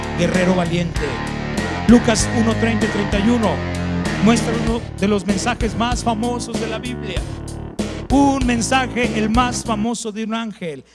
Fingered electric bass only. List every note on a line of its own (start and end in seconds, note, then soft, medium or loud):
0.00 0.30 D1 medium
0.33 0.62 F1 medium
0.64 0.93 D1 medium
0.96 1.54 D1 medium
1.57 1.86 F1 medium
1.89 2.17 D1 medium
2.20 2.77 G#1 medium
2.81 3.10 D1 medium
3.12 4.01 F1 loud
4.05 4.63 D#1 medium
4.67 5.16 D1 medium
5.29 5.54 D1 medium
5.60 5.85 D1 medium
5.92 6.41 A1 medium
6.54 6.78 D2 medium
6.85 7.10 D2 medium
7.16 7.66 D1 medium
7.79 8.03 D1 medium
8.10 8.34 D1 medium
8.41 8.90 A1 medium
9.03 9.28 D2 medium
9.35 9.59 C2 medium
9.65 9.84 C2 medium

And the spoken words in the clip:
Guerrero valiente. Lucas 1, 30 y 31 muestra uno de los mensajes más famosos de la Biblia un mensaje, el más famoso de un ángel.